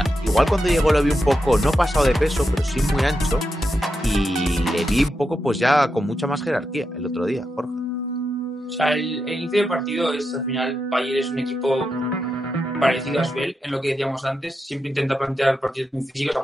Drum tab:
HH |xxoxxxoxxxoxxxoo|xxoxxooxxxoxxxox|xxoxxxoxxxoxxxoo|----------------|
CP |----x-------x---|----x-------x---|----x-------x---|----------------|
SD |----------------|----------------|------------oooo|----------------|
BD |o---o---o---o---|o---o---o---o---|----------------|----------------|

HH |----------------|----------------|----------------|----------------|
CP |----------------|----------------|----------------|----------------|
SD |----------------|----------------|----------------|----------------|
BD |----------------|----------------|----------------|----------------|